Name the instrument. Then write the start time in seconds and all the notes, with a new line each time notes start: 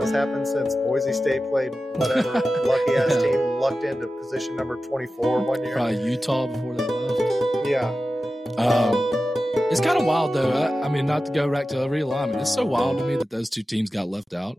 steel-string acoustic guitar
0.01 E2 A3 C#4 C#5
0.65 E2
1.08 A3
1.32 E2
1.73 C#5
1.95 E2
2.01 E5
2.24 B4
2.45 E5
2.64 E2 B4
2.88 E5
3.06 E4
3.10 B4
3.28 E2
3.33 G#4
3.70 E4
3.92 E2
4.36 E4
4.58 E2
5.22 B2 D#4 B4
5.65 B4
5.90 B2
6.31 D#4
6.54 B2
6.79 D5
6.89 B4
7.09 B4
7.18 B2 A4
7.30 G4
7.41 B4
7.54 G4
7.65 B4
7.82 B2 D#4 B4
8.23 B4
8.46 B2
8.70 D5
8.93 B4
9.12 B2 D5
9.35 B4
9.53 D#4 A4
9.76 B2 G4
9.99 F#4
10.43 A2 A3 C#4
10.84 C#4
11.07 A2
11.70 A2
12.11 C#5
12.33 G#2
12.75 F#2 B4
12.99 E2 E4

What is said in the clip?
it's happened since Boise State played whatever lucky ass yeah. team lucked into position number 24 one year. Probably Utah before they left. Yeah. Um, um, it's kind of wild though. I, I, mean, not to go back to realignment. It's so wild to me that those two teams got left out.